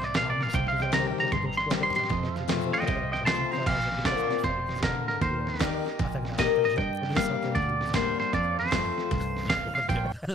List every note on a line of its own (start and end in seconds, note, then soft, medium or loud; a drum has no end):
0.00 0.34 C2 medium
0.00 0.13 A2 medium
0.00 0.53 C5 medium
0.00 0.16 D5 medium
0.00 0.54 F5 medium
0.00 snare soft
0.14 0.52 A#2 medium
0.14 0.29 F5 medium
0.14 snare loud
0.14 hi-hat pedal medium
0.30 0.43 D5 medium
0.41 0.54 F5 medium
0.41 snare soft
0.47 snare soft
0.53 1.12 C2 loud
0.53 1.29 C3 medium
0.53 2.09 C5 medium
0.53 0.81 F5 medium
0.53 0.67 G5 loud
0.53 kick loud
0.53 snare soft
0.67 0.80 F5 loud
0.67 snare soft
0.80 2.09 D#5 medium
0.80 0.94 G5 medium
0.80 snare soft
0.92 1.30 D#3 medium
0.92 1.30 G3 medium
0.92 1.31 C4 loud
0.92 1.31 G4 loud
0.92 1.07 A#5 loud
0.92 snare loud
0.92 hi-hat pedal medium
1.07 1.19 G5 medium
1.18 1.32 A#5 medium
1.18 snare soft
1.25 snare soft
1.32 1.90 G1 medium
1.32 2.07 G2 medium
1.32 1.45 C6 medium
1.32 kick loud
1.32 snare soft
1.45 1.57 A#5 loud
1.57 1.70 C6 medium
1.57 snare soft
1.70 1.95 D#3 medium
1.70 1.95 G3 medium
1.70 1.96 C4 loud
1.70 1.95 G4 loud
1.70 snare loud
1.70 hi-hat pedal medium
1.83 1.95 C6 medium
1.96 2.10 C4 medium
1.96 2.09 G4 medium
1.96 2.34 C6 loud
1.96 snare soft
2.04 snare soft
2.09 2.85 F2 medium
2.09 2.68 F2 loud
2.09 3.65 C5 medium
2.09 2.37 D#5 medium
2.09 kick loud
2.09 snare soft
2.23 snare soft
2.36 3.65 F5 medium
2.36 snare soft
2.48 2.73 F3 medium
2.48 2.73 A3 loud
2.48 2.74 C4 loud
2.48 2.73 F4 medium
2.48 snare loud
2.48 hi-hat pedal medium
2.73 2.88 C4 soft
2.73 2.87 F4 medium
2.73 2.85 D#5 medium
2.73 2.86 G5 medium
2.73 snare soft
2.82 snare soft
2.86 3.46 C2 medium
2.86 3.63 C3 medium
2.86 3.11 D#5 medium
2.86 3.12 G5 medium
2.86 kick loud
2.86 snare soft
3.12 3.25 D#5 medium
3.12 3.26 G5 medium
3.12 snare soft
3.25 3.51 F3 medium
3.25 3.51 A3 medium
3.25 3.52 C4 medium
3.25 3.51 F4 medium
3.25 3.34 C5 medium
3.25 3.50 A5 medium
3.25 3.51 C6 loud
3.25 snare loud
3.25 hi-hat pedal medium
3.51 3.66 C4 soft
3.51 3.65 F4 medium
3.51 3.65 C5 medium
3.51 3.65 A#5 medium
3.51 snare soft
3.60 snare soft
3.66 4.24 A#1 medium
3.66 4.42 A#2 medium
3.66 4.06 F5 loud
3.66 kick loud
3.66 snare soft
3.66 crash medium
3.92 snare soft
3.99 snare soft
4.05 4.29 D3 medium
4.05 4.30 A#3 medium
4.05 4.30 C4 loud
4.05 4.29 F4 loud
4.05 4.31 C5 medium
4.05 4.42 D5 medium
4.05 5.21 F5 medium
4.05 kick loud
4.05 snare loud
4.05 hi-hat pedal medium
4.30 4.44 C4 medium
4.30 4.43 F4 medium
4.30 5.21 D5 medium
4.30 snare soft
4.44 5.02 F1 medium
4.44 4.82 C3 medium
4.44 4.80 C5 loud
4.44 kick loud
4.44 snare soft
4.69 snare soft
4.76 snare soft
4.83 5.20 D3 medium
4.83 5.07 A#4 medium
4.83 kick loud
4.83 snare loud
4.83 hi-hat pedal medium
5.08 5.22 A#4 medium
5.08 snare soft
5.21 5.79 D#2 loud
5.21 5.58 D#3 medium
5.21 5.48 C5 medium
5.21 kick loud
5.21 snare soft
5.47 6.42 A#4 medium
5.47 snare soft
5.54 snare soft
5.59 5.84 D#3 loud
5.59 5.85 A#3 medium
5.59 5.85 D#4 medium
5.59 5.85 G4 loud
5.59 5.80 D5 medium
5.59 6.76 G5 medium
5.59 kick medium
5.59 snare loud
5.59 hi-hat pedal loud
5.80 6.76 D#5 medium
5.86 6.00 D#4 soft
5.86 5.99 G4 medium
5.86 snare soft
5.99 6.57 A#1 medium
5.99 6.75 A#2 medium
5.99 kick loud
5.99 snare soft
6.25 snare soft
6.32 snare soft
6.38 6.63 D#3 medium
6.38 6.63 A#3 loud
6.38 6.63 D#4 loud
6.38 6.62 G4 loud
6.38 6.64 D#5 loud
6.38 kick loud
6.38 snare loud
6.38 hi-hat pedal medium
6.63 6.77 D#4 soft
6.63 6.76 G4 medium
6.63 6.77 D#5 loud
6.63 snare soft
6.76 7.52 G2 medium
6.76 7.36 G2 loud
6.76 6.97 D#5 medium
6.76 7.16 G5 loud
6.76 8.32 G5 medium
6.76 kick loud
6.76 snare soft
6.97 8.31 D5 medium
7.03 snare soft
7.10 snare soft
7.15 7.53 G3 medium
7.15 7.54 A#3 loud
7.15 7.54 D4 medium
7.15 7.55 G4 loud
7.15 7.57 F5 medium
7.15 kick loud
7.15 snare loud
7.15 hi-hat pedal medium
7.42 snare soft
7.55 8.13 D2 medium
7.55 8.31 D3 medium
7.55 7.95 D5 medium
7.55 kick loud
7.55 snare soft
7.81 snare soft
7.87 snare soft
7.93 8.31 G3 medium
7.93 8.32 A#3 medium
7.93 8.32 D4 loud
7.93 8.32 G4 medium
7.93 8.19 C5 medium
7.93 kick medium
7.93 snare loud
7.93 hi-hat pedal medium
8.20 8.34 C5 medium
8.20 snare soft
8.33 8.91 F2 loud
8.33 9.09 F2 medium
8.33 8.58 D5 medium
8.33 8.59 D5 loud
8.33 9.88 F5 medium
8.33 kick loud
8.33 snare soft
8.58 9.87 C5 medium
8.58 9.53 C5 medium
8.58 snare soft
8.66 snare soft
8.71 9.09 F3 medium
8.71 9.10 A3 medium
8.71 9.10 C4 medium
8.71 9.10 F4 loud
8.71 kick loud
8.71 snare loud
8.71 hi-hat pedal loud
8.98 snare soft
9.11 9.69 C2 medium
9.11 9.49 G2 medium
9.11 kick loud
9.11 snare soft
9.36 snare soft
9.43 snare soft
9.50 9.88 A2 medium
9.50 9.74 F5 loud
9.50 kick medium
9.50 snare loud
9.50 hi-hat pedal medium
9.75 9.89 F5 medium
9.75 snare soft
9.89 10.12 A#1 medium
9.89 10.12 A#2 loud
9.89 10.12 C5 medium
9.89 10.12 F5 medium
9.89 10.12 G5 loud
9.89 kick loud
9.89 snare soft